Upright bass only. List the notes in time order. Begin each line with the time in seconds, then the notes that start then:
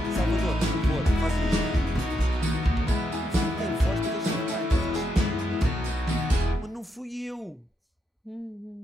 0.16 A1
0.83 F#1
1.06 E1
1.74 E1
1.95 B1
2.18 B1
2.66 D#2
2.88 E2
3.33 E2
3.80 A1
4.71 E1
5.16 F#2
5.61 B1
6.31 E1